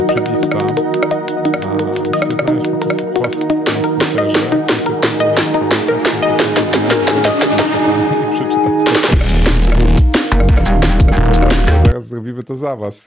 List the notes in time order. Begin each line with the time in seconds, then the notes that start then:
Already playing: D#4 F#4 A#4 F5
0.09 D#5, closed hi-hat
0.17 cross-stick
0.26 closed hi-hat
0.43 D#4, closed hi-hat
0.51 cross-stick
0.60 closed hi-hat
0.69 closed hi-hat
0.77 A#4, closed hi-hat
0.94 closed hi-hat
1.03 cross-stick
1.11 D#5, closed hi-hat
1.28 closed hi-hat
1.45 D#4, closed hi-hat
1.54 cross-stick
1.62 closed hi-hat
1.79 A#4, closed hi-hat
1.96 closed hi-hat
2.05 closed hi-hat
2.13 D#5, closed hi-hat
2.22 cross-stick
2.30 closed hi-hat
2.39 cross-stick
2.48 D#4, closed hi-hat
2.65 closed hi-hat
2.82 A#4, closed hi-hat
2.90 cross-stick
2.99 closed hi-hat
3.16 F#4, closed hi-hat
3.24 cross-stick
3.33 closed hi-hat
3.41 closed hi-hat
3.50 D#4, closed hi-hat
3.67 G#4 G#5, snare, closed hi-hat, riser
3.84 A#4, closed hi-hat
4.01 snare, closed hi-hat
4.18 D#5, closed hi-hat
4.35 snare, closed hi-hat
4.52 D#4, closed hi-hat
4.69 snare, closed hi-hat
4.78 closed hi-hat
4.86 A#4, closed hi-hat
5.03 snare, closed hi-hat
5.20 D#5, closed hi-hat
5.37 snare, closed hi-hat
5.54 D#4, closed hi-hat
5.71 snare, closed hi-hat
5.88 A#4, closed hi-hat
6.05 snare, closed hi-hat
6.14 closed hi-hat
6.22 D#5, closed hi-hat
6.40 snare, closed hi-hat
6.57 D#4, snare, closed hi-hat
6.74 snare, closed hi-hat
6.91 A#4, snare, closed hi-hat
7.08 snare, closed hi-hat
7.25 D#5, snare, closed hi-hat
7.42 snare, closed hi-hat
7.50 closed hi-hat
7.59 D#4, snare, closed hi-hat
8.87 snare
8.95 snare
9.04 snare
9.12 D#1 D#4 A#4 F5, kick, closed hi-hat, crash
9.21 cross-stick
9.29 closed hi-hat, shaker
9.46 snare, closed hi-hat
9.55 shaker
9.63 closed hi-hat, shaker
9.69 A#4, cross-stick
9.80 closed hi-hat
9.89 closed hi-hat
9.98 kick, closed hi-hat, shaker
10.14 F#4, snare, closed hi-hat
10.23 shaker
10.32 F#1, open hi-hat, shaker
10.40 cross-stick
10.49 kick, closed hi-hat
10.57 cross-stick
10.66 D#1, closed hi-hat, shaker
10.83 snare, closed hi-hat
10.91 shaker
11.00 kick, closed hi-hat, shaker
11.08 cross-stick
11.17 D#1, closed hi-hat
11.25 closed hi-hat
11.34 closed hi-hat, shaker
11.42 cross-stick
11.51 snare, closed hi-hat
11.59 shaker
11.68 D#2, snare, open hi-hat, shaker
11.85 D#1, kick, closed hi-hat